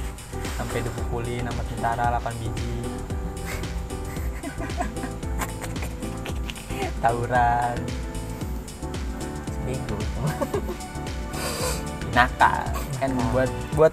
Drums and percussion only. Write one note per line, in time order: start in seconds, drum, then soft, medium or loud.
0.18 open hi-hat loud
0.33 closed hi-hat medium
0.45 kick loud
0.45 snare loud
0.45 closed hi-hat medium
0.60 high conga medium
0.71 open hi-hat loud
0.86 closed hi-hat medium
0.98 kick loud
0.98 closed hi-hat medium
1.13 low conga medium
1.25 open hi-hat medium
1.39 finger snap medium
1.39 closed hi-hat soft
1.51 kick loud
1.51 snare loud
1.51 closed hi-hat medium
1.66 closed hi-hat soft
1.77 open hi-hat loud
1.77 high conga medium
1.92 closed hi-hat medium
2.04 kick loud
2.04 closed hi-hat medium
2.19 snare soft
2.31 open hi-hat loud
2.45 closed hi-hat soft
2.57 kick loud
2.57 snare loud
2.57 closed hi-hat medium
2.72 high conga medium
2.84 open hi-hat loud
2.98 closed hi-hat medium
3.10 kick loud
3.10 closed hi-hat medium
3.25 low conga loud
3.37 open hi-hat loud
3.52 finger snap medium
3.52 closed hi-hat soft
3.63 kick loud
3.63 snare loud
3.63 closed hi-hat medium
3.78 closed hi-hat soft
3.90 open hi-hat loud
4.05 closed hi-hat soft
4.16 kick loud
4.16 closed hi-hat medium
4.43 open hi-hat loud
4.58 closed hi-hat soft
4.70 kick loud
4.70 snare loud
4.70 closed hi-hat medium
4.85 high conga medium
4.96 open hi-hat loud
5.11 closed hi-hat soft
5.23 kick loud
5.23 closed hi-hat medium
5.38 low conga medium
5.50 open hi-hat loud
5.64 finger snap medium
5.64 closed hi-hat soft
5.76 kick loud
5.76 snare loud
5.76 closed hi-hat medium
5.91 closed hi-hat soft
6.02 open hi-hat loud
6.02 high conga loud
6.17 closed hi-hat soft
6.29 kick loud
6.29 closed hi-hat medium
6.44 snare soft
6.44 high conga medium
6.56 open hi-hat loud
6.70 closed hi-hat soft
6.82 kick loud
6.82 snare loud
6.82 closed hi-hat medium
6.97 closed hi-hat soft
6.97 high conga medium
7.09 open hi-hat loud
7.23 closed hi-hat soft
7.35 kick loud
7.35 closed hi-hat medium
7.50 low conga medium
7.62 open hi-hat loud
7.77 finger snap medium
7.77 closed hi-hat soft
7.88 kick loud
7.88 snare loud
7.88 closed hi-hat medium
8.03 closed hi-hat soft
8.15 open hi-hat loud
8.30 closed hi-hat soft
8.41 kick loud
8.41 closed hi-hat medium
8.41 shaker soft
8.56 muted conga medium
8.68 open hi-hat loud
8.68 shaker medium
8.82 closed hi-hat soft
8.82 shaker soft
8.94 kick loud
8.94 snare loud
8.94 closed hi-hat medium
8.94 shaker soft
9.09 high conga medium
9.09 shaker soft
9.21 open hi-hat loud
9.21 shaker medium
9.36 closed hi-hat soft
9.36 shaker soft
9.47 kick loud
9.47 closed hi-hat medium
9.47 shaker soft
9.62 low conga medium
9.74 open hi-hat loud
9.74 shaker medium
9.89 finger snap medium
9.89 closed hi-hat soft
9.89 shaker soft
10.00 kick loud
10.00 snare loud
10.00 closed hi-hat medium
10.00 shaker soft
10.15 closed hi-hat soft
10.15 shaker soft
10.27 open hi-hat loud
10.27 high conga medium
10.27 shaker medium
10.42 closed hi-hat soft
10.42 shaker soft
10.54 kick loud
10.54 closed hi-hat medium
10.54 shaker soft
10.69 snare soft
10.69 muted conga medium
10.80 open hi-hat loud
10.80 shaker medium
10.95 closed hi-hat medium
10.95 shaker soft
11.07 kick loud
11.07 snare loud
11.07 closed hi-hat medium
11.07 shaker soft
11.21 high conga medium
11.21 shaker soft
11.33 open hi-hat loud
11.33 shaker medium
11.48 closed hi-hat soft
11.48 shaker soft
11.60 kick loud
11.60 closed hi-hat medium
11.60 shaker soft
11.75 low conga medium
11.87 open hi-hat medium
11.87 shaker medium
12.01 finger snap medium
12.01 closed hi-hat medium
12.01 muted conga medium
12.01 shaker soft
12.13 kick loud
12.13 snare loud
12.13 closed hi-hat medium
12.13 shaker soft
12.28 closed hi-hat soft
12.28 shaker soft
12.40 open hi-hat loud
12.40 shaker medium
12.54 closed hi-hat medium
12.54 shaker soft
12.66 kick loud
12.66 closed hi-hat medium
12.66 shaker soft
12.82 muted conga medium
12.93 open hi-hat loud
12.93 shaker medium
13.08 closed hi-hat medium
13.08 shaker soft
13.19 kick loud
13.19 snare loud
13.19 closed hi-hat medium
13.19 shaker soft
13.35 high conga medium
13.35 shaker soft
13.46 open hi-hat loud
13.46 shaker medium
13.61 closed hi-hat medium
13.61 shaker soft
13.72 kick loud
13.72 closed hi-hat medium
13.72 shaker soft